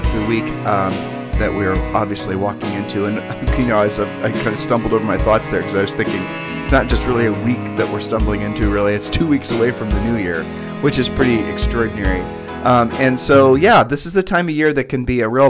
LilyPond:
<<
  \new Staff \with { instrumentName = "Grand piano" } { \time 4/4 \key b \major \tempo 4 = 70 <fis b dis' b'>4 <fis b dis' b'>4 <fis b dis' b'>8 <fis dis' b' cis''>8 <fis b dis' gis'>4 | <gis dis' e' cis''>4 <gis cis' dis' cis''>4 <gis cis' dis' cis''>8 <gis cis' dis' cis''>8 <gis dis' e' cis''>4 | <gis b dis' ais'>4 <gis b dis' gis'>4 <gis b dis' ais'>8 <gis b dis' fis'>8 <gis b dis' ais'>8 <fis b e' gis'>8~ | <fis b e' gis'>4 <fis b e' gis'>4 <fis b e' gis'>8 <fis b e' b'>8 <fis b e' gis'>4 | }
  \new Staff \with { instrumentName = "Grand piano" } { \clef bass \time 4/4 \key b \major r1 | gis,4. r2 r8 | <gis, dis>4. r2 b,8~ | b,4 r2. | }
  \new Staff \with { instrumentName = "Steel-string acoustic guitar" } { \time 4/4 \key b \major <b, dis fis b dis' b'>2 <fis dis' b'>4. <fis b dis' b'>8 | <cis gis cis' dis' gis'>2 <gis cis' dis' gis'>4. <gis cis' dis' gis'>8 | <gis, dis ais b dis' gis'>2 <ais b dis' gis'>4. <b fis' gis'>8 | <e fis b fis' gis'>2 <fis b fis' gis'>4. <b fis' gis'>8 | }
  \new Staff \with { instrumentName = "Cello" } { \clef bass \time 4/4 \key b \major dis8 cis4 dis4 r8 fis4 | dis16 fis8. e16 dis16 dis4. e4 | dis8 cis4 dis4 r8 fis4 | gis2. r4 | }
  \new Staff \with { instrumentName = "Cello section" } { \clef bass \time 4/4 \key b \major b,4. fis,8. r16 ais,8 b,8 gis,8 | cis4. cis4 cis4 dis,8 | gis,4. dis,8. r16 fis,8 gis,8 e,8 | e,4. e,4 e,4 fis,8 | }
  \new DrumStaff \with { instrumentName = "Drums" } \drummode { \time 4/4 <cymc bd>8 cymr8 <cymr sn>8 <bd cymr>8 <bd cymr>8 cymr8 <cymr sn>8 cymr8 | <bd cymr>8 cymr8 <cymr sn>8 cymr8 <bd cymr>8 cymr8 <cymr sn>8 cymr16 bd16 | <bd cymr>8 cymr8 <cymr sn>8 <bd cymr>8 <bd cymr>8 cymr8 <cymr sn>8 <bd cymr sn>8 | cymr8 cymr8 <cymr sn>8 <bd cymr>8 <bd cymr>8 cymr8 sn8 toml16 tomfh16 | }
>>